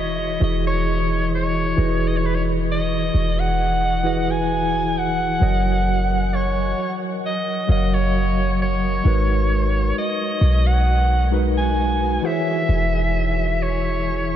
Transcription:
Already playing: E1
0.00 D#5
0.40 E1 E3 E4 F#4 G#4 D#5
0.67 C#5
1.35 C#5
1.76 E1 E3 D#4 F#4 G#4 B4 D#5
1.83 E4
2.07 D#5
2.17 C#5
2.26 B4
2.35 C#5
2.72 D#5
3.14 E1
3.39 F#5
4.03 E3 E4 F#4 G#4 B4 D#5
4.31 G#5
4.98 F#5
5.40 F#1 F#3 F#4 A#4 C#5 D#5
6.35 C#5
7.26 D#5
7.67 F#1 F#3 F#4 A#4 C#5 D#5 F5
7.77 F#5
7.94 C#5
8.62 C#5
9.04 G#1 G#3 D#4 F#4 A#4 B4
9.98 D#5
10.41 B1
10.67 F#5
11.31 G#3 D#4 F#4 A#4 B4
11.57 G#5
12.22 E3 E4 F#4 G#4 C5 E5
12.31 C#5
12.69 E1
13.62 C#5

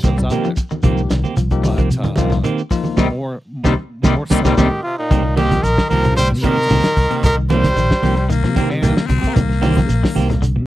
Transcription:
0.03 C2 D#3 A#3 C4 G4, muted clean electric guitar stroke, kick, snare, closed hi-hat, high conga, shekere
0.18 G3, muted clean electric guitar stroke, low conga, shekere
0.30 D#3 F3 A#3 C4 D#4 G4, snare, closed hi-hat, shekere
0.45 F3, shekere
0.57 muted clean electric guitar stroke, kick, closed hi-hat, shekere
0.71 D#3, muted clean electric guitar stroke, high conga, shekere
0.83 C2 D#3 F3 A#3 C4 D#4 G4, kick, closed hi-hat, low conga, shekere
0.98 shekere
1.10 C2 D#3, snare, closed hi-hat, high conga, shekere
1.24 A#3 C4 G4, high conga, shekere
1.36 C2 F3, muted clean electric guitar stroke, closed hi-hat, shekere
1.50 F3 A#3 D#4 G4, muted clean electric guitar stroke, kick, closed hi-hat, shekere
1.63 G3, muted clean electric guitar stroke, open hi-hat, high conga, shekere
1.77 C2 D#3 F3 A#3 C4 G4, kick, closed hi-hat, shekere
1.90 C3, muted clean electric guitar stroke, closed hi-hat, shekere
2.04 D#3, muted clean electric guitar stroke, closed hi-hat, high conga, low conga, shekere
2.16 C2 D#3 F3 A#3 C4 D#4 F4, kick, closed hi-hat, high conga, shekere
2.30 F3, muted clean electric guitar stroke, snare, closed hi-hat, low conga, shekere
2.44 D#3 A#3 C4 G4, closed hi-hat, shekere
2.58 shekere
2.70 F3 A#3 D#4 F4, muted clean electric guitar stroke, kick, open hi-hat, shekere
2.84 muted clean electric guitar stroke, high conga, shekere
2.97 C2 C3 D#3 G3 A#3 C4 D#4 G4, kick, snare, high conga, shekere
3.64 C2 C3 D#3 G3 A#3 C4 D#4 G4, kick, snare, high conga, shekere
4.03 C2 C3 D#3 G3 A#3 C4 D#4 G4, kick, snare, high conga, shekere
4.30 C2 C3 D#3 G3 A#3 C4 D#4 G4, kick, snare, high conga, shekere
4.45 C2 C3 D#3 G3 A#3 C4 D#4 G4, kick, snare, high conga, shekere
4.57 C2 C3 D#3 G3 A#3 C4 D#4 G4, kick, snare, high conga, shekere
4.84 C3 F4
4.98 A#2 D#4
5.11 C2 D#3 A#3 C4 G4, kick, snare, closed hi-hat, low conga, shekere
5.24 muted clean electric guitar stroke
5.36 D#3 A#3 C4 G4, closed hi-hat, high conga, shekere
5.51 F3, kick, closed hi-hat, high conga
5.63 A#1 D#3 A#4, muted clean electric guitar stroke, closed hi-hat, shekere
5.78 D#3, kick, snare
5.90 C2 D#3 F3 A#3 C4 G4 A#4, open hi-hat, high conga, shekere
6.04 C3, muted clean electric guitar stroke, closed hi-hat, low conga
6.16 D3 G3 C5, muted clean electric guitar stroke, closed hi-hat, shekere
6.31 C3, muted clean electric guitar stroke
6.43 D#3 A#3 C4 G4 A#4, kick, closed hi-hat, high conga, shekere
6.58 muted clean electric guitar stroke
6.69 C2 C3 D#3 A#3 C4 G4, closed hi-hat, high conga, low conga, shekere
6.84 D#3, muted clean electric guitar stroke, snare
6.96 C2, muted clean electric guitar stroke, kick, open hi-hat, shekere
7.11 C3 A#3 C4 G4, closed hi-hat
7.23 C2 D#3 A#4, kick, closed hi-hat, low conga, shekere
7.37 D#3, muted clean electric guitar stroke
7.50 D#3 F3 G3 A#3 C4 G4 C5, snare, closed hi-hat, high conga, shekere
7.64 kick, snare, closed hi-hat, high conga
7.76 A#1 D#3, muted clean electric guitar stroke, snare, closed hi-hat, shekere
7.91 kick, snare
8.02 C2 D#3 F3 G3 A#3 C4 G4, open hi-hat, high conga, shekere
8.16 muted clean electric guitar stroke, closed hi-hat
8.29 D#3 A#3, muted clean electric guitar stroke, closed hi-hat, shekere
8.43 C3 F3, muted clean electric guitar stroke, snare
8.55 D#3 A#3 C4 G4, kick, closed hi-hat, high conga, shekere
8.70 G3, muted clean electric guitar stroke, snare
8.82 C2 D#3 A#3 G4, muted clean electric guitar stroke, closed hi-hat, high conga, low conga, shekere
8.96 D#3, muted clean electric guitar stroke, muted fingered electric bass stroke, snare
9.07 C2 C3 C4, muted clean electric guitar stroke, kick, closed hi-hat, high conga, shekere
9.21 C4 G4, muted fingered electric bass stroke, kick, closed hi-hat
9.34 C2 D#3 A#3, kick, closed hi-hat, low conga, shekere
9.49 muted clean electric guitar stroke, snare
9.61 D#3 A#3 C4 G4, snare, closed hi-hat, high conga, shekere
9.77 F3, kick, snare, closed hi-hat, high conga
9.89 A#1, muted clean electric guitar stroke, closed hi-hat, shekere
10.03 D#3, kick, snare
10.15 C2 D#3 A#3 C4 G4, snare, open hi-hat, high conga, shekere
10.29 C3, muted clean electric guitar stroke, snare, closed hi-hat, low conga
10.42 D3, muted clean electric guitar stroke, closed hi-hat, shekere
10.56 C3, muted clean electric guitar stroke

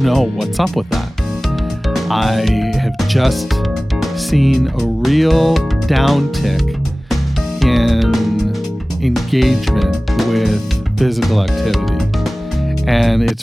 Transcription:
Already playing: F3 A#3 D#4 G#4 A#4
0.04 muted upright bass stroke
0.15 G#2, closed hi-hat
0.41 closed hi-hat, muted conga
0.54 D#2
0.67 closed hi-hat, muted conga, high conga
0.92 A#1, snare, closed hi-hat, high conga
1.18 G#2 F3 A#3 D#4 G#4 C#5, kick, open hi-hat
1.33 muted upright bass stroke
1.44 C#2 F3 A#3 D#4 G#4 D#5, kick, closed hi-hat, muted conga
1.58 D#2, kick
1.70 A#1, closed hi-hat
1.84 F3 A#3 D#4 G#4 C#5, kick
1.95 snare, closed hi-hat, high conga
2.21 G#2 F#5, open hi-hat, high conga, low conga
2.47 F5, kick, closed hi-hat, muted conga
2.61 G#2
2.73 C3, closed hi-hat, muted conga, low conga
2.88 muted upright bass stroke
2.99 G#2 D#5, snare, closed hi-hat, high conga
3.14 snare
3.24 D#2 F3 A#3 D#4 G#4 C5 C#5, kick, open hi-hat, muted conga
3.50 G#1 F3 A#3 D#4 G#4 C#5, kick, closed hi-hat
3.64 D#2, kick
3.76 G#1, closed hi-hat
3.90 F3 A#3 D#4 G#4 C#5, kick
4.02 snare, closed hi-hat, high conga
4.16 muted upright bass stroke
4.28 C#2, closed hi-hat
4.53 closed hi-hat, muted conga
4.68 G#1
4.79 closed hi-hat, muted conga, high conga
5.05 D#2, snare, closed hi-hat, high conga
5.19 snare
5.30 C2 F3 A#3 D#4 G#4 C#5, kick, open hi-hat
5.45 muted upright bass stroke
5.55 F#1 F3 A#3 D#4 G#4 C#5, kick, closed hi-hat
5.71 G#1, kick
5.82 D#2, closed hi-hat
5.96 F3 A#3 D#4 G#4 A#4, kick
6.08 snare, closed hi-hat, high conga
6.33 C#2, snare, open hi-hat, high conga, low conga
6.59 kick, closed hi-hat, muted conga
6.74 C#2
6.85 F2, closed hi-hat, muted conga, low conga
7.00 muted upright bass stroke
7.10 C#2, snare, closed hi-hat, high conga
7.25 snare
7.36 D#2 F3 A#3 D#4 G#4 D#5, kick, open hi-hat, muted conga
7.62 D#2 F3 A#3 D#4 G#4 C#5, kick, closed hi-hat, muted conga
7.76 A#1, kick
7.88 D#2, closed hi-hat
8.02 F3 A#3 D#4 G#4 A#4, kick
8.13 snare, closed hi-hat, high conga
8.28 muted upright bass stroke
8.39 G#2, closed hi-hat
8.53 snare
8.64 closed hi-hat, muted conga
8.80 D#2
8.90 closed hi-hat, muted conga, high conga
9.16 A#1, snare, closed hi-hat, high conga
9.42 G#2 F3 A#3 D#4 G#4 C#5, kick, open hi-hat
9.57 muted upright bass stroke
9.67 C#2 F3 A#3 D#4 G#4 C#5, kick, closed hi-hat
9.81 D#2, kick
9.93 A#1, closed hi-hat
10.08 F3 A#3 D#4 G#4 C#5, kick, snare
10.19 snare, closed hi-hat, high conga
10.34 snare
10.45 G#2, open hi-hat, high conga, low conga
10.71 kick, closed hi-hat, muted conga
10.86 G#2
10.97 C3, closed hi-hat, muted conga, low conga
11.12 muted upright bass stroke
11.22 G#2, snare, closed hi-hat, high conga
11.48 C#2 F3 A#3 D#4 G#4 C#5, kick, open hi-hat
11.74 G#1 F3 A#3 D#4 G#4 C#5, kick, closed hi-hat
11.88 D#2, kick
12.00 G#1, closed hi-hat
12.13 F3 A#3 D#4 G#4 D#5, kick, snare
12.26 snare, closed hi-hat, high conga
12.40 muted upright bass stroke
12.51 C#2, snare, closed hi-hat
12.77 closed hi-hat, muted conga
12.91 G#1
13.02 closed hi-hat, muted conga, high conga

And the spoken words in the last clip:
know what's up with that. I have just seen a real downtick in engagement with physical activity. And it's